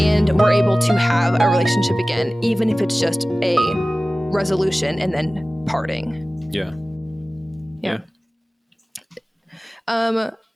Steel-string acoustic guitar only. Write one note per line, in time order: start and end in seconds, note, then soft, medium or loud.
0.00 0.39 D#2 medium
0.00 0.38 D#3 medium
0.00 0.35 F#4 medium
0.00 0.38 A#4 medium
0.14 0.38 G#3 soft
0.38 1.88 A#2 medium
0.38 0.62 A#4 medium
0.62 0.87 A#4 medium
0.87 1.36 A#4 medium
1.12 1.86 C#4 soft
1.37 1.90 A#4 medium
1.64 3.29 F4 soft
1.89 3.58 A#2 medium
1.89 2.16 A#4 soft
2.17 2.42 A#4 soft
2.43 2.99 A#4 medium
2.71 3.55 C#4 soft
3.00 3.55 A#4 medium
3.30 3.55 F4 soft
3.60 7.74 D#2 soft
3.65 7.79 D#3 soft
3.70 7.84 G#3 soft
3.75 7.89 F#4 soft
3.80 7.94 A#4 soft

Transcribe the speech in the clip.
and were able to have a relationship again, even if it's just a resolution and then parting. Yeah. Yeah. Um,